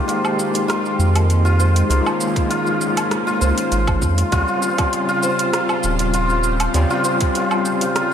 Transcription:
Already playing: analog synth pad D#3 G#3 A#3 G4, tine electric piano G#3 A#3 D#4 G4, santur G4 C5
0.08 santur F4, closed hi-hat, shaker
0.25 low woodblock, shaker
0.39 shaker
0.54 santur F4, closed hi-hat, shaker
0.68 santur F4, cross-stick, closed hi-hat, shaker
0.86 shaker
0.99 analog synth bass F2, shaker
1.16 closed hi-hat, low woodblock, shaker
1.30 closed hi-hat, shaker
1.45 santur F4, shaker
1.59 santur C5, shaker
1.76 closed hi-hat, shaker
1.89 analog synth bass C#2, tine electric piano G#3 A#3 D#4 F4, analog synth pad A#3 C#4 F4, santur F4, closed hi-hat, shaker
2.06 low woodblock, shaker
2.21 shaker
2.36 tine electric piano G#3 A#3 D#4 F4, santur F4, kick, closed hi-hat, shaker
2.50 santur F4, closed hi-hat, shaker
2.67 shaker
2.81 shaker
2.97 closed hi-hat, low woodblock, shaker
3.11 cross-stick, closed hi-hat, shaker
3.27 santur F4, shaker
3.41 analog synth bass C#2, santur C5, shaker
3.58 closed hi-hat, shaker
3.72 analog synth bass G#1, santur F4, closed hi-hat, shaker
3.87 kick, low woodblock, shaker
4.02 analog synth bass F2, kick, shaker
4.18 santur F4, closed hi-hat, shaker
4.32 analog synth bass D#2, analog synth pad C#3 G3 C5, tine electric piano G3 C4 C#4 F4, santur F4, kick, closed hi-hat, shaker
4.48 shaker
4.62 shaker
4.78 tine electric piano G3 C4 C#4 F4, kick, closed hi-hat, low woodblock, shaker
4.93 closed hi-hat, shaker
5.09 santur F4, shaker
5.23 santur C5, shaker
5.39 closed hi-hat, shaker
5.53 santur F4, cross-stick, closed hi-hat, shaker
5.69 low woodblock, shaker
5.84 analog synth bass D#1, shaker
5.99 santur F4, closed hi-hat, shaker
6.14 santur F4, closed hi-hat, shaker
6.30 shaker
6.44 shaker
6.60 closed hi-hat, low woodblock, shaker
6.74 analog synth bass D#2, tine electric piano G3 C4 C#4 F4, closed hi-hat, shaker
6.90 santur F4, shaker
7.05 santur C5, shaker
7.20 tine electric piano G3 C4 C#4 F4, kick, closed hi-hat, shaker
7.35 santur F4, closed hi-hat, shaker
7.51 low woodblock, shaker
7.65 shaker
7.81 santur F4, closed hi-hat, shaker
7.96 santur F4, cross-stick, closed hi-hat, shaker

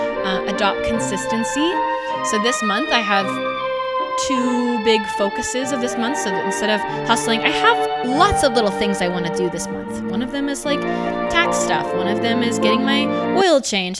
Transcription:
Already playing: cello section A#2, viola section D4 A#4, violin section A#4 D5
0.14 viola section A#3 G4, violin section C5
0.54 viola section D4 A#4, violin section D5
0.95 double bass section C2, cello section C3, violin section C5 A5
1.71 viola section D#4 A4, violin section A#5
2.10 cello section C3, violin section D#5 C6
2.47 violin section D#6
2.85 viola section D#4 A4
3.22 double bass section C2, cello section C3, violin section C5 D6
3.60 violin section C6
3.98 viola section D4 F#4
4.37 cello section C3, violin section A4 A5
5.18 viola section D4 F#4
5.60 double bass section A#1, cello section A#2, viola section D4 G4, violin section G4 D5
6.04 violin section A#5
6.86 double bass section D2, cello section D3, viola section D4 A4, violin section A4 A5
7.28 violin section F#5
8.12 double bass section G1, cello section G2, viola section D4 A#4, violin section A#4 G5
9.40 cello section G2
9.81 cello section A2
10.24 cello section A#2
10.64 tuba A#1, double bass section A#1, cello section A#2, french horn section F3 F4, viola section D4, trumpet D5, violin section D5 D6
10.84 viola section F4, violin section F5 A#5
11.03 viola section D4, violin section D5 D6
11.23 viola section F4, violin section F5 A#5
11.43 bassoon F3, viola section D4, clarinet F4, violin section D5 D6, cor anglais D5, flute A#5
11.62 viola section F4, violin section F5 A#5
11.83 double bass section A1, tuba A1, cello section A2, viola section A4, trumpet C5, violin section C5 A5
12.02 viola section F4, violin section A4 C6
12.21 viola section A4, violin section C5 A5
12.41 viola section F4, violin section A4 C6
12.60 bassoon F3, clarinet F4, viola section A4, violin section C5 A5, cor anglais C5, flute C6
12.80 viola section F4, violin section A4 C6
13.00 tuba A#1, double bass section A#1, cello section A#2, viola section D4, french horn section D4, trumpet A#4, violin section D5 D6
13.20 viola section F4, violin section F5 A#5

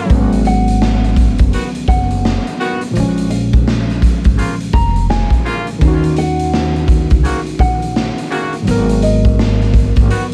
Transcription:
Already playing: horn section D#3 B3 F#4
0.06 tine electric piano F#3
0.10 upright bass G#1, tine electric piano B3, kick, closed hi-hat
0.15 tine electric piano C#4
0.32 closed hi-hat
0.45 nylon-string guitar F#5, closed hi-hat
0.68 closed hi-hat
0.82 snare
1.04 closed hi-hat
1.16 kick, closed hi-hat
1.38 upright bass F#1, kick, closed hi-hat
1.53 horn section D#3 B3 F#4, snare, closed hi-hat
1.75 closed hi-hat
1.88 upright bass F#1, nylon-string guitar F#5, kick, closed hi-hat
2.10 closed hi-hat
2.25 snare
2.47 closed hi-hat
2.59 horn section D#3 B3 F#4, closed hi-hat
2.81 closed hi-hat
2.91 tine electric piano A#2 F3
2.95 upright bass A#1, tine electric piano G#3, closed hi-hat
3.00 tine electric piano C#4
3.18 closed hi-hat
3.30 nylon-string guitar F5, closed hi-hat
3.53 kick, closed hi-hat
3.68 snare
3.90 snare, closed hi-hat
4.02 kick, closed hi-hat
4.24 upright bass G#1, kick, closed hi-hat
4.38 horn section C#3 A#3 F4, closed hi-hat
4.60 closed hi-hat
4.73 upright bass F1, nylon-string guitar A#5, kick, closed hi-hat
4.96 closed hi-hat
5.10 nylon-string guitar G#5, snare
5.30 kick, closed hi-hat
5.45 horn section C#3 A#3 F4, closed hi-hat
5.67 closed hi-hat
5.78 upright bass D#2, tine electric piano D#3 C#4, kick, closed hi-hat
5.85 tine electric piano D#4 F#4
6.04 closed hi-hat
6.16 nylon-string guitar F#5, closed hi-hat
6.39 closed hi-hat
6.54 snare
6.76 closed hi-hat
6.88 kick, closed hi-hat
7.10 upright bass C#2, kick, closed hi-hat
7.24 horn section C#3 A#3 F#4, snare, closed hi-hat
7.46 closed hi-hat
7.59 upright bass A#1, nylon-string guitar F#5, kick, closed hi-hat
7.82 closed hi-hat
7.96 snare
8.18 closed hi-hat
8.31 horn section C#3 A#3 F#4, closed hi-hat
8.53 closed hi-hat
8.62 tine electric piano G#2 F#3
8.67 upright bass G#1, tine electric piano B3 A#4, closed hi-hat
8.89 closed hi-hat
9.02 nylon-string guitar D#5, closed hi-hat
9.25 kick, closed hi-hat
9.39 snare
9.61 snare, closed hi-hat
9.74 kick, closed hi-hat
9.96 upright bass G#1, kick, closed hi-hat
10.10 horn section D#3 B3 F#4, closed hi-hat

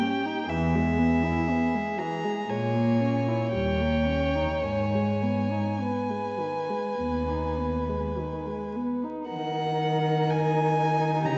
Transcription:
Already playing: violin G4 G5
0.01 viola C#4
0.26 viola D#4
0.49 cello E2, viola E3, violin G#4 E5
0.75 viola G#3
0.98 viola B3
1.24 viola E4
1.50 viola B3
1.74 viola G#3
1.98 viola E3, violin A#5
2.24 viola G#3
2.49 cello A#2, viola G#3, violin C#5 G#5
2.75 viola A#3
3.01 viola C#4
3.28 viola E4
3.53 cello D#2, viola G3, violin G5
3.80 viola A#3
4.07 viola C#4
4.36 viola D#4
4.63 cello G#2, viola D#3, violin G#5
4.94 viola G#3
5.23 viola B3
5.51 viola D#4
5.81 viola B3, violin B4
6.10 viola G#3
6.39 viola D#3
6.70 viola G#3
7.00 cello D#2, viola B3
7.30 viola D#4
7.60 viola B3
7.89 viola G#3
8.18 viola D#3
8.46 viola G#3
8.76 viola B3
9.04 viola D#4
9.28 cello D#3, viola D#4, violin A#4 F#5
10.30 violin G#5
11.23 cello C#3, violin G4 A#5

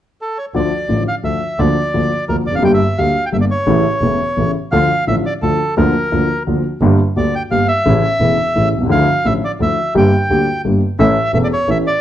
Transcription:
0.21 bandoneon A4
0.38 bandoneon C#5
0.54 double bass D2, grand piano D2 D3 F3 A3 F4, bandoneon D5
0.89 grand piano A1 A2 D3 F3 A3 F4, double bass A1
1.08 bandoneon F5
1.23 grand piano D2 D3 F3 A3 F4, double bass D2, bandoneon E5
1.59 double bass D2, grand piano D2 D3 F3 A#3 F4, bandoneon D5
1.94 grand piano D2 D3 F3 A#3 F4, double bass D2
2.29 grand piano D2 D3 F3 A#3 F4, double bass D2, bandoneon A#4
2.47 double bass F1, bandoneon D5
2.51 grand piano E2 F2
2.55 grand piano F#2, bandoneon F5
2.62 grand piano G1 G2 D3 G3 A#3 G4, double bass G1, bandoneon G5
2.74 bandoneon E5
2.98 grand piano D2 D3 G3 A#3 G4, double bass D2, bandoneon F5
3.26 bandoneon G5
3.32 grand piano G1 G2 D3 G3 A#3 G4, double bass G1, bandoneon E5
3.41 bandoneon D5
3.51 bandoneon C#5
3.67 grand piano A1 A2 C#3 E3 A3 E4, double bass A1
4.02 double bass E1, grand piano E1 E2 C#3 E3 A3 E4
4.37 grand piano A1 A2 C#3 E3 A3 E4, double bass A1
4.72 double bass D2, grand piano D2 D3 F3 A3 F4, bandoneon F5
5.07 grand piano A1 A2 D3 F3 A3 F4, double bass A1, bandoneon E5
5.26 bandoneon D5
5.42 grand piano D2 D3 F3 A3 F4, double bass D2, bandoneon A4
5.77 grand piano D2 D3 F3 A#3 F4, double bass D2, bandoneon A#4
6.12 grand piano D2 D3 F3 A#3 F4, double bass D2
6.47 grand piano D2 D3 F3 A#3 F4, double bass D2
6.81 double bass G1, grand piano G1 G2 D3 G3 A#3 G4
7.16 double bass D2, grand piano D2 D3 G3 A#3 G4, bandoneon D5
7.35 bandoneon G5
7.51 grand piano G1 G2 D3 G3 A#3 G4, double bass G1, bandoneon F5
7.68 bandoneon E5
7.85 double bass A1, grand piano A1 A2 C#3 E3 A3 E4
8.20 double bass E1, grand piano E1 E2 C#3 E3 A3 E4
8.55 double bass A1, grand piano A1 A2 C#3 E3 A3 E4
8.73 grand piano B1, double bass C2
8.81 grand piano C2
8.86 grand piano C#2 D2 D3 F3
8.90 double bass D2, grand piano A3 E4, bandoneon F5
9.25 grand piano A1 A2 D3 F3 A3 E4, double bass A1, bandoneon E5
9.44 bandoneon D5
9.60 double bass D2, grand piano D2 D3 F3 A3 E4, bandoneon E5
9.95 grand piano G1 G2 D3 G3 A#3 G4, double bass G1, bandoneon G5
10.30 double bass D2, grand piano D2 D3 G3 A#3 G4
10.64 grand piano G1 G2 D3 G3 A#3 G4, double bass G1
10.99 grand piano A1 A2 E3 A3 C#4 A4, double bass A1, bandoneon E5
11.33 grand piano E1 E2 E3 A3 C#4 A4, double bass E1, bandoneon E5
11.44 bandoneon D5
11.53 bandoneon C#5
11.68 double bass A1, grand piano A1 A2 E3 A3 C#4 A4, bandoneon E5
11.87 bandoneon D5

